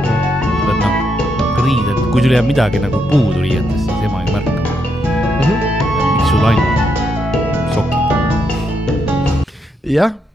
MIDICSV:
0, 0, Header, 1, 6, 480
1, 0, Start_track
1, 0, Key_signature, 3, "major"
1, 0, Tempo, 384123
1, 1012, Time_signature, 4, 2, 24, 8
1, 11794, End_track
2, 0, Start_track
2, 0, Title_t, "Flute"
2, 0, Program_c, 0, 73
2, 44, Note_on_c, 0, 81, 103
2, 520, Note_on_c, 0, 85, 104
2, 539, Note_off_c, 0, 81, 0
2, 1008, Note_on_c, 0, 83, 93
2, 1027, Note_off_c, 0, 85, 0
2, 1250, Note_on_c, 0, 85, 103
2, 1269, Note_off_c, 0, 83, 0
2, 2693, Note_off_c, 0, 85, 0
2, 6282, Note_on_c, 0, 80, 96
2, 6777, Note_on_c, 0, 81, 101
2, 6796, Note_off_c, 0, 80, 0
2, 7254, Note_on_c, 0, 85, 114
2, 7273, Note_off_c, 0, 81, 0
2, 7721, Note_off_c, 0, 85, 0
2, 7729, Note_on_c, 0, 85, 108
2, 8209, Note_on_c, 0, 83, 106
2, 8228, Note_off_c, 0, 85, 0
2, 8452, Note_off_c, 0, 83, 0
2, 8461, Note_on_c, 0, 81, 102
2, 8536, Note_off_c, 0, 81, 0
2, 8694, Note_on_c, 0, 78, 90
2, 8950, Note_on_c, 0, 76, 87
2, 8968, Note_off_c, 0, 78, 0
2, 9902, Note_off_c, 0, 76, 0
2, 11794, End_track
3, 0, Start_track
3, 0, Title_t, "Cuban tres"
3, 0, Program_c, 1, 25
3, 0, Note_on_c, 1, 73, 73
3, 274, Note_off_c, 1, 73, 0
3, 287, Note_on_c, 1, 66, 78
3, 755, Note_off_c, 1, 66, 0
3, 774, Note_on_c, 1, 64, 65
3, 1006, Note_off_c, 1, 64, 0
3, 1017, Note_on_c, 1, 61, 76
3, 1481, Note_off_c, 1, 61, 0
3, 1501, Note_on_c, 1, 69, 62
3, 1730, Note_off_c, 1, 69, 0
3, 1742, Note_on_c, 1, 74, 75
3, 2204, Note_off_c, 1, 74, 0
3, 2219, Note_on_c, 1, 71, 77
3, 2683, Note_off_c, 1, 71, 0
3, 2704, Note_on_c, 1, 73, 61
3, 3165, Note_off_c, 1, 73, 0
3, 3187, Note_on_c, 1, 69, 72
3, 3647, Note_off_c, 1, 69, 0
3, 3659, Note_on_c, 1, 73, 76
3, 4123, Note_off_c, 1, 73, 0
3, 4143, Note_on_c, 1, 66, 66
3, 4605, Note_off_c, 1, 66, 0
3, 4619, Note_on_c, 1, 64, 69
3, 4851, Note_off_c, 1, 64, 0
3, 4859, Note_on_c, 1, 61, 75
3, 5323, Note_off_c, 1, 61, 0
3, 5332, Note_on_c, 1, 69, 70
3, 5567, Note_off_c, 1, 69, 0
3, 5582, Note_on_c, 1, 74, 70
3, 6045, Note_off_c, 1, 74, 0
3, 6057, Note_on_c, 1, 71, 75
3, 6522, Note_off_c, 1, 71, 0
3, 6539, Note_on_c, 1, 73, 64
3, 6770, Note_off_c, 1, 73, 0
3, 7015, Note_on_c, 1, 69, 87
3, 7481, Note_off_c, 1, 69, 0
3, 7493, Note_on_c, 1, 61, 86
3, 7959, Note_off_c, 1, 61, 0
3, 7967, Note_on_c, 1, 64, 78
3, 8436, Note_off_c, 1, 64, 0
3, 8450, Note_on_c, 1, 61, 87
3, 8685, Note_off_c, 1, 61, 0
3, 8698, Note_on_c, 1, 61, 85
3, 9161, Note_off_c, 1, 61, 0
3, 9174, Note_on_c, 1, 64, 76
3, 9407, Note_off_c, 1, 64, 0
3, 9415, Note_on_c, 1, 71, 80
3, 9880, Note_off_c, 1, 71, 0
3, 9890, Note_on_c, 1, 68, 84
3, 10125, Note_off_c, 1, 68, 0
3, 10126, Note_on_c, 1, 62, 83
3, 10362, Note_off_c, 1, 62, 0
3, 10376, Note_on_c, 1, 64, 72
3, 10841, Note_off_c, 1, 64, 0
3, 10851, Note_on_c, 1, 69, 73
3, 11318, Note_off_c, 1, 69, 0
3, 11343, Note_on_c, 1, 61, 103
3, 11794, Note_off_c, 1, 61, 0
3, 11794, End_track
4, 0, Start_track
4, 0, Title_t, "Trumpet"
4, 0, Program_c, 2, 56
4, 56, Note_on_c, 2, 66, 90
4, 515, Note_on_c, 2, 69, 95
4, 534, Note_off_c, 2, 66, 0
4, 1010, Note_on_c, 2, 64, 97
4, 1028, Note_off_c, 2, 69, 0
4, 1257, Note_on_c, 2, 69, 79
4, 1276, Note_off_c, 2, 64, 0
4, 1976, Note_off_c, 2, 69, 0
4, 6296, Note_on_c, 2, 64, 91
4, 6780, Note_off_c, 2, 64, 0
4, 6780, Note_on_c, 2, 64, 90
4, 7276, Note_on_c, 2, 69, 100
4, 7295, Note_off_c, 2, 64, 0
4, 7746, Note_off_c, 2, 69, 0
4, 7751, Note_on_c, 2, 69, 91
4, 8220, Note_on_c, 2, 66, 89
4, 8238, Note_off_c, 2, 69, 0
4, 8451, Note_off_c, 2, 66, 0
4, 8458, Note_on_c, 2, 66, 78
4, 8565, Note_off_c, 2, 66, 0
4, 8697, Note_on_c, 2, 61, 80
4, 8936, Note_off_c, 2, 61, 0
4, 8936, Note_on_c, 2, 61, 73
4, 9895, Note_off_c, 2, 61, 0
4, 11794, End_track
5, 0, Start_track
5, 0, Title_t, "Fretless electric bass"
5, 0, Program_c, 3, 35
5, 0, Note_on_c, 3, 30, 96
5, 480, Note_off_c, 3, 30, 0
5, 528, Note_on_c, 3, 33, 88
5, 1657, Note_off_c, 3, 33, 0
5, 1728, Note_on_c, 3, 28, 95
5, 2402, Note_off_c, 3, 28, 0
5, 2449, Note_on_c, 3, 33, 90
5, 3579, Note_off_c, 3, 33, 0
5, 3646, Note_on_c, 3, 30, 87
5, 4321, Note_off_c, 3, 30, 0
5, 4376, Note_on_c, 3, 33, 86
5, 5502, Note_off_c, 3, 33, 0
5, 5579, Note_on_c, 3, 28, 89
5, 6247, Note_off_c, 3, 28, 0
5, 6295, Note_on_c, 3, 33, 85
5, 7421, Note_off_c, 3, 33, 0
5, 7493, Note_on_c, 3, 30, 96
5, 8164, Note_off_c, 3, 30, 0
5, 8204, Note_on_c, 3, 33, 85
5, 9335, Note_off_c, 3, 33, 0
5, 9408, Note_on_c, 3, 28, 84
5, 10081, Note_off_c, 3, 28, 0
5, 10128, Note_on_c, 3, 33, 92
5, 11257, Note_off_c, 3, 33, 0
5, 11328, Note_on_c, 3, 30, 92
5, 11794, Note_off_c, 3, 30, 0
5, 11794, End_track
6, 0, Start_track
6, 0, Title_t, "Drums"
6, 45, Note_on_c, 9, 60, 67
6, 52, Note_on_c, 9, 75, 59
6, 53, Note_on_c, 9, 63, 37
6, 59, Note_on_c, 9, 70, 73
6, 170, Note_off_c, 9, 60, 0
6, 177, Note_off_c, 9, 75, 0
6, 178, Note_off_c, 9, 63, 0
6, 184, Note_off_c, 9, 70, 0
6, 288, Note_on_c, 9, 63, 32
6, 297, Note_on_c, 9, 70, 30
6, 413, Note_off_c, 9, 63, 0
6, 422, Note_off_c, 9, 70, 0
6, 520, Note_on_c, 9, 60, 36
6, 520, Note_on_c, 9, 61, 77
6, 530, Note_on_c, 9, 75, 60
6, 537, Note_on_c, 9, 63, 80
6, 537, Note_on_c, 9, 70, 71
6, 645, Note_off_c, 9, 60, 0
6, 645, Note_off_c, 9, 61, 0
6, 655, Note_off_c, 9, 75, 0
6, 662, Note_off_c, 9, 63, 0
6, 662, Note_off_c, 9, 70, 0
6, 762, Note_on_c, 9, 60, 30
6, 776, Note_on_c, 9, 63, 80
6, 779, Note_on_c, 9, 70, 29
6, 887, Note_off_c, 9, 60, 0
6, 901, Note_off_c, 9, 63, 0
6, 904, Note_off_c, 9, 70, 0
6, 1007, Note_on_c, 9, 70, 74
6, 1010, Note_on_c, 9, 60, 69
6, 1020, Note_on_c, 9, 63, 34
6, 1132, Note_off_c, 9, 70, 0
6, 1135, Note_off_c, 9, 60, 0
6, 1145, Note_off_c, 9, 63, 0
6, 1252, Note_on_c, 9, 60, 31
6, 1255, Note_on_c, 9, 70, 28
6, 1259, Note_on_c, 9, 63, 37
6, 1377, Note_off_c, 9, 60, 0
6, 1380, Note_off_c, 9, 70, 0
6, 1384, Note_off_c, 9, 63, 0
6, 1483, Note_on_c, 9, 75, 65
6, 1490, Note_on_c, 9, 60, 59
6, 1491, Note_on_c, 9, 70, 65
6, 1495, Note_on_c, 9, 63, 83
6, 1608, Note_off_c, 9, 75, 0
6, 1615, Note_off_c, 9, 60, 0
6, 1616, Note_off_c, 9, 70, 0
6, 1620, Note_off_c, 9, 63, 0
6, 1730, Note_on_c, 9, 70, 28
6, 1733, Note_on_c, 9, 60, 29
6, 1741, Note_on_c, 9, 63, 103
6, 1855, Note_off_c, 9, 70, 0
6, 1858, Note_off_c, 9, 60, 0
6, 1866, Note_off_c, 9, 63, 0
6, 1970, Note_on_c, 9, 60, 69
6, 1977, Note_on_c, 9, 70, 81
6, 1993, Note_on_c, 9, 63, 35
6, 2095, Note_off_c, 9, 60, 0
6, 2102, Note_off_c, 9, 70, 0
6, 2118, Note_off_c, 9, 63, 0
6, 2211, Note_on_c, 9, 75, 63
6, 2223, Note_on_c, 9, 70, 30
6, 2224, Note_on_c, 9, 63, 30
6, 2336, Note_off_c, 9, 75, 0
6, 2348, Note_off_c, 9, 70, 0
6, 2349, Note_off_c, 9, 63, 0
6, 2460, Note_on_c, 9, 60, 30
6, 2460, Note_on_c, 9, 61, 78
6, 2461, Note_on_c, 9, 70, 77
6, 2464, Note_on_c, 9, 63, 84
6, 2585, Note_off_c, 9, 60, 0
6, 2585, Note_off_c, 9, 61, 0
6, 2586, Note_off_c, 9, 70, 0
6, 2589, Note_off_c, 9, 63, 0
6, 2702, Note_on_c, 9, 60, 28
6, 2712, Note_on_c, 9, 70, 30
6, 2826, Note_off_c, 9, 60, 0
6, 2837, Note_off_c, 9, 70, 0
6, 2935, Note_on_c, 9, 75, 68
6, 2937, Note_on_c, 9, 60, 61
6, 2944, Note_on_c, 9, 63, 37
6, 2948, Note_on_c, 9, 70, 73
6, 3060, Note_off_c, 9, 75, 0
6, 3062, Note_off_c, 9, 60, 0
6, 3069, Note_off_c, 9, 63, 0
6, 3073, Note_off_c, 9, 70, 0
6, 3173, Note_on_c, 9, 60, 34
6, 3180, Note_on_c, 9, 63, 32
6, 3187, Note_on_c, 9, 70, 32
6, 3298, Note_off_c, 9, 60, 0
6, 3305, Note_off_c, 9, 63, 0
6, 3312, Note_off_c, 9, 70, 0
6, 3413, Note_on_c, 9, 63, 80
6, 3417, Note_on_c, 9, 60, 55
6, 3421, Note_on_c, 9, 70, 65
6, 3538, Note_off_c, 9, 63, 0
6, 3541, Note_off_c, 9, 60, 0
6, 3546, Note_off_c, 9, 70, 0
6, 3655, Note_on_c, 9, 63, 40
6, 3661, Note_on_c, 9, 70, 32
6, 3665, Note_on_c, 9, 60, 34
6, 3780, Note_off_c, 9, 63, 0
6, 3786, Note_off_c, 9, 70, 0
6, 3790, Note_off_c, 9, 60, 0
6, 3895, Note_on_c, 9, 75, 66
6, 3896, Note_on_c, 9, 60, 68
6, 3904, Note_on_c, 9, 70, 78
6, 3908, Note_on_c, 9, 63, 31
6, 4020, Note_off_c, 9, 75, 0
6, 4021, Note_off_c, 9, 60, 0
6, 4029, Note_off_c, 9, 70, 0
6, 4033, Note_off_c, 9, 63, 0
6, 4142, Note_on_c, 9, 63, 31
6, 4153, Note_on_c, 9, 70, 31
6, 4267, Note_off_c, 9, 63, 0
6, 4278, Note_off_c, 9, 70, 0
6, 4371, Note_on_c, 9, 63, 85
6, 4376, Note_on_c, 9, 75, 62
6, 4378, Note_on_c, 9, 60, 34
6, 4378, Note_on_c, 9, 61, 80
6, 4379, Note_on_c, 9, 70, 73
6, 4496, Note_off_c, 9, 63, 0
6, 4501, Note_off_c, 9, 75, 0
6, 4503, Note_off_c, 9, 60, 0
6, 4503, Note_off_c, 9, 61, 0
6, 4504, Note_off_c, 9, 70, 0
6, 4617, Note_on_c, 9, 63, 78
6, 4623, Note_on_c, 9, 60, 26
6, 4631, Note_on_c, 9, 70, 32
6, 4742, Note_off_c, 9, 63, 0
6, 4748, Note_off_c, 9, 60, 0
6, 4756, Note_off_c, 9, 70, 0
6, 4852, Note_on_c, 9, 60, 60
6, 4858, Note_on_c, 9, 63, 35
6, 4863, Note_on_c, 9, 70, 74
6, 4977, Note_off_c, 9, 60, 0
6, 4983, Note_off_c, 9, 63, 0
6, 4988, Note_off_c, 9, 70, 0
6, 5096, Note_on_c, 9, 60, 34
6, 5102, Note_on_c, 9, 63, 37
6, 5105, Note_on_c, 9, 70, 30
6, 5221, Note_off_c, 9, 60, 0
6, 5227, Note_off_c, 9, 63, 0
6, 5230, Note_off_c, 9, 70, 0
6, 5333, Note_on_c, 9, 75, 65
6, 5337, Note_on_c, 9, 70, 67
6, 5341, Note_on_c, 9, 60, 57
6, 5341, Note_on_c, 9, 63, 91
6, 5458, Note_off_c, 9, 75, 0
6, 5462, Note_off_c, 9, 70, 0
6, 5466, Note_off_c, 9, 60, 0
6, 5466, Note_off_c, 9, 63, 0
6, 5579, Note_on_c, 9, 63, 98
6, 5582, Note_on_c, 9, 60, 30
6, 5583, Note_on_c, 9, 70, 31
6, 5704, Note_off_c, 9, 63, 0
6, 5707, Note_off_c, 9, 60, 0
6, 5708, Note_off_c, 9, 70, 0
6, 5812, Note_on_c, 9, 60, 108
6, 5823, Note_on_c, 9, 70, 76
6, 5826, Note_on_c, 9, 63, 37
6, 5937, Note_off_c, 9, 60, 0
6, 5948, Note_off_c, 9, 70, 0
6, 5951, Note_off_c, 9, 63, 0
6, 6055, Note_on_c, 9, 75, 68
6, 6061, Note_on_c, 9, 63, 34
6, 6065, Note_on_c, 9, 70, 30
6, 6180, Note_off_c, 9, 75, 0
6, 6186, Note_off_c, 9, 63, 0
6, 6190, Note_off_c, 9, 70, 0
6, 6297, Note_on_c, 9, 63, 75
6, 6299, Note_on_c, 9, 70, 69
6, 6422, Note_off_c, 9, 63, 0
6, 6424, Note_off_c, 9, 70, 0
6, 6537, Note_on_c, 9, 63, 60
6, 6538, Note_on_c, 9, 61, 67
6, 6544, Note_on_c, 9, 70, 33
6, 6662, Note_off_c, 9, 61, 0
6, 6662, Note_off_c, 9, 63, 0
6, 6669, Note_off_c, 9, 70, 0
6, 6778, Note_on_c, 9, 75, 72
6, 6779, Note_on_c, 9, 60, 74
6, 6781, Note_on_c, 9, 70, 93
6, 6903, Note_off_c, 9, 75, 0
6, 6904, Note_off_c, 9, 60, 0
6, 6906, Note_off_c, 9, 70, 0
6, 7021, Note_on_c, 9, 70, 34
6, 7025, Note_on_c, 9, 63, 39
6, 7146, Note_off_c, 9, 70, 0
6, 7150, Note_off_c, 9, 63, 0
6, 7250, Note_on_c, 9, 63, 105
6, 7253, Note_on_c, 9, 70, 31
6, 7257, Note_on_c, 9, 60, 58
6, 7375, Note_off_c, 9, 63, 0
6, 7378, Note_off_c, 9, 70, 0
6, 7382, Note_off_c, 9, 60, 0
6, 7496, Note_on_c, 9, 70, 67
6, 7500, Note_on_c, 9, 63, 39
6, 7621, Note_off_c, 9, 70, 0
6, 7625, Note_off_c, 9, 63, 0
6, 7731, Note_on_c, 9, 75, 58
6, 7733, Note_on_c, 9, 60, 71
6, 7735, Note_on_c, 9, 70, 92
6, 7742, Note_on_c, 9, 63, 37
6, 7742, Note_on_c, 9, 64, 92
6, 7856, Note_off_c, 9, 75, 0
6, 7858, Note_off_c, 9, 60, 0
6, 7860, Note_off_c, 9, 70, 0
6, 7867, Note_off_c, 9, 63, 0
6, 7867, Note_off_c, 9, 64, 0
6, 7983, Note_on_c, 9, 63, 33
6, 7983, Note_on_c, 9, 64, 64
6, 7988, Note_on_c, 9, 70, 34
6, 8108, Note_off_c, 9, 63, 0
6, 8108, Note_off_c, 9, 64, 0
6, 8113, Note_off_c, 9, 70, 0
6, 8200, Note_on_c, 9, 75, 61
6, 8215, Note_on_c, 9, 60, 74
6, 8215, Note_on_c, 9, 61, 95
6, 8215, Note_on_c, 9, 63, 86
6, 8228, Note_on_c, 9, 70, 35
6, 8325, Note_off_c, 9, 75, 0
6, 8340, Note_off_c, 9, 60, 0
6, 8340, Note_off_c, 9, 61, 0
6, 8340, Note_off_c, 9, 63, 0
6, 8353, Note_off_c, 9, 70, 0
6, 8448, Note_on_c, 9, 63, 84
6, 8461, Note_on_c, 9, 70, 80
6, 8573, Note_off_c, 9, 63, 0
6, 8585, Note_off_c, 9, 70, 0
6, 8692, Note_on_c, 9, 60, 70
6, 8693, Note_on_c, 9, 70, 96
6, 8697, Note_on_c, 9, 63, 37
6, 8817, Note_off_c, 9, 60, 0
6, 8818, Note_off_c, 9, 70, 0
6, 8822, Note_off_c, 9, 63, 0
6, 8929, Note_on_c, 9, 63, 36
6, 8942, Note_on_c, 9, 70, 34
6, 9053, Note_off_c, 9, 63, 0
6, 9067, Note_off_c, 9, 70, 0
6, 9167, Note_on_c, 9, 63, 86
6, 9167, Note_on_c, 9, 75, 68
6, 9169, Note_on_c, 9, 60, 65
6, 9172, Note_on_c, 9, 70, 30
6, 9292, Note_off_c, 9, 63, 0
6, 9292, Note_off_c, 9, 75, 0
6, 9294, Note_off_c, 9, 60, 0
6, 9297, Note_off_c, 9, 70, 0
6, 9410, Note_on_c, 9, 60, 35
6, 9415, Note_on_c, 9, 70, 75
6, 9418, Note_on_c, 9, 63, 38
6, 9535, Note_off_c, 9, 60, 0
6, 9540, Note_off_c, 9, 70, 0
6, 9543, Note_off_c, 9, 63, 0
6, 9643, Note_on_c, 9, 60, 69
6, 9653, Note_on_c, 9, 70, 102
6, 9655, Note_on_c, 9, 63, 38
6, 9767, Note_off_c, 9, 60, 0
6, 9778, Note_off_c, 9, 70, 0
6, 9780, Note_off_c, 9, 63, 0
6, 9887, Note_on_c, 9, 63, 31
6, 9891, Note_on_c, 9, 60, 37
6, 9895, Note_on_c, 9, 75, 72
6, 9896, Note_on_c, 9, 70, 30
6, 10012, Note_off_c, 9, 63, 0
6, 10016, Note_off_c, 9, 60, 0
6, 10020, Note_off_c, 9, 75, 0
6, 10021, Note_off_c, 9, 70, 0
6, 10124, Note_on_c, 9, 60, 70
6, 10124, Note_on_c, 9, 61, 83
6, 10127, Note_on_c, 9, 63, 78
6, 10137, Note_on_c, 9, 70, 31
6, 10249, Note_off_c, 9, 60, 0
6, 10249, Note_off_c, 9, 61, 0
6, 10252, Note_off_c, 9, 63, 0
6, 10262, Note_off_c, 9, 70, 0
6, 10370, Note_on_c, 9, 63, 80
6, 10373, Note_on_c, 9, 60, 30
6, 10385, Note_on_c, 9, 70, 75
6, 10495, Note_off_c, 9, 63, 0
6, 10498, Note_off_c, 9, 60, 0
6, 10510, Note_off_c, 9, 70, 0
6, 10615, Note_on_c, 9, 60, 66
6, 10617, Note_on_c, 9, 75, 78
6, 10620, Note_on_c, 9, 63, 36
6, 10621, Note_on_c, 9, 70, 98
6, 10740, Note_off_c, 9, 60, 0
6, 10742, Note_off_c, 9, 75, 0
6, 10745, Note_off_c, 9, 63, 0
6, 10746, Note_off_c, 9, 70, 0
6, 10864, Note_on_c, 9, 63, 37
6, 10876, Note_on_c, 9, 70, 29
6, 10989, Note_off_c, 9, 63, 0
6, 11001, Note_off_c, 9, 70, 0
6, 11091, Note_on_c, 9, 60, 64
6, 11102, Note_on_c, 9, 63, 102
6, 11111, Note_on_c, 9, 70, 32
6, 11216, Note_off_c, 9, 60, 0
6, 11227, Note_off_c, 9, 63, 0
6, 11236, Note_off_c, 9, 70, 0
6, 11346, Note_on_c, 9, 63, 36
6, 11349, Note_on_c, 9, 70, 76
6, 11471, Note_off_c, 9, 63, 0
6, 11474, Note_off_c, 9, 70, 0
6, 11571, Note_on_c, 9, 60, 72
6, 11576, Note_on_c, 9, 75, 65
6, 11582, Note_on_c, 9, 63, 37
6, 11582, Note_on_c, 9, 64, 93
6, 11586, Note_on_c, 9, 70, 106
6, 11696, Note_off_c, 9, 60, 0
6, 11701, Note_off_c, 9, 75, 0
6, 11707, Note_off_c, 9, 63, 0
6, 11707, Note_off_c, 9, 64, 0
6, 11711, Note_off_c, 9, 70, 0
6, 11794, End_track
0, 0, End_of_file